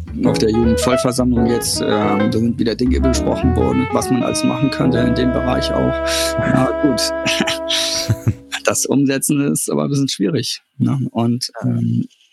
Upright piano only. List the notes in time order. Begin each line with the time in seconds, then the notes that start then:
0.25 E3 B3 C#4 D#4 G#4
1.35 D3 A3 B3 C#4 F#4
2.02 D3 G#3 B3 C#4 F#4
3.14 F#3 A3 C#4 D#4 A4
4.82 E3 B3 C#4 D#4 G#4
4.90 C#3 G#3
4.95 B3 D#5
5.01 E4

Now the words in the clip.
Auf der Jugendvollversammlung jetzt, äh, da sind wieder Dinge besprochen worden, was man alles machen könnte in dem Bereich auch. Ja, gut. das Umsetzen ist aber ein bisschen schwierig. Ne? Und ähm,